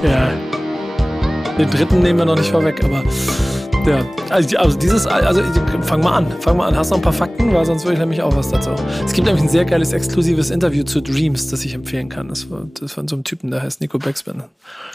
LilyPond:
<<
  \new Staff \with { instrumentName = "Clean electric guitar" } { \time 4/4 \key c \major \tempo 4 = 131 g'8 r2 ees''8 g''4 | ees''4 c''8 c''2 r8 | c'''8 a''8 g''4. e''8 d''8 bes'8~ | bes'2~ bes'8 r4. |
c'''8 a''8 g''4. e''8 d''8 c''8 | r1 | r1 | }
  \new Staff \with { instrumentName = "Overdriven electric guitar" } { \time 4/4 \key c \major <ees bes ees' g'>8 <bes ees' g'>8 <ees bes ees' g'>8 <ees bes ees' g'>8 <ees bes ees' g'>8 <bes ees' g'>8 <ees bes ees' g'>8 <bes ees' g'>8 | r1 | r1 | r1 |
r1 | r1 | r1 | }
  \new Staff \with { instrumentName = "Steel-string acoustic guitar" } { \time 4/4 \key c \major <ees g ees' f' bes'>8 <g ees' f' bes'>8 <ees g ees' f' bes'>8 <g ees' f' bes'>16 <ees' f' bes'>8 <ees' f' bes'>16 <g ees' f' bes'>8 <ees g ees' f' bes'>8 <g ees' f' bes'>8 | <c e g c' e' c''>8 <g c' e' c''>8 <c e g c' e' c''>8 <g c' e' c''>16 <g c' e' c''>8 <g c' e' c''>16 <g c' e' c''>8 <c e g c' e' c''>8 <g c' e' c''>8 | <c e g c' e' c''>8 <g c' e' c''>8 <c e g c' e' c''>8 <g c' e' c''>16 <g c' e' c''>8 <g c' e' c''>16 <g c' e' c''>8 <c e g c' e' c''>8 <g c' e' c''>8 | <ees g ees' f' bes'>8 <g ees' f' bes'>8 <ees g ees' f' bes'>8 <g ees' f' bes'>16 <ees' f' bes'>8 <ees' f' bes'>16 <g ees' f' bes'>8 <ees g ees' f' bes'>8 <g ees' f' bes'>8 |
<c e g c' e' a'>8 <g c' e' a'>8 <c e g c' e' a'>8 <g c' e' a'>16 <g c' e' a'>8 <g c' e' a'>16 <g c' e' a'>8 <c e g c' e' a'>8 <g c' e' a'>8 | <c e g c' e' a'>1~ | <c e g c' e' a'>1 | }
  \new Staff \with { instrumentName = "Picked electric bass" } { \clef bass \time 4/4 \key c \major ees,16 ees,8 r4 r16 ees,8 ees,8 r16 g,8. | c,16 g,4.~ g,16 c,16 r16 c,8. c,8 r16 | c,16 c,8 r4 r16 c,8 c,8 r16 c,8. | ees,16 bes,,4.~ bes,,16 ees,16 r16 ees,8. d,8 r16 |
c,16 c,8 r4 r16 c,8 c,8 d,8 c,8 | c,1~ | c,1 | }
  \new DrumStaff \with { instrumentName = "Drums" } \drummode { \time 4/4 <hh bd>16 bd8. <hh ss>4 <hh bd>8 bd8 <hh ss>4 | <hh bd>16 bd8. <hh ss>4 <hh bd>8 bd8 <hh ss>16 bd8. | <hh bd>16 bd8. <hh ss>4 <hh bd>8 bd8 <hh ss>16 bd8. | <hh bd>16 bd8. hh4 <hh bd>8 bd8 hh16 bd8. |
<hh bd>16 bd8. hh4 <hh bd>8 bd8 hh4 | <sn tomfh>4 r4 r4 r4 | r4 r4 r4 r4 | }
>>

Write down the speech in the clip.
Ja. Den dritten nehmen wir noch nicht vorweg, aber ja, also, also dieses, also fang mal an, fang mal an. Hast du noch ein paar Fakten, weil sonst würde ich nämlich auch was dazu. Es gibt nämlich ein sehr geiles exklusives Interview zu Dreams, das ich empfehlen kann. Das war, das von so einem Typen, der heißt Nico Backspin.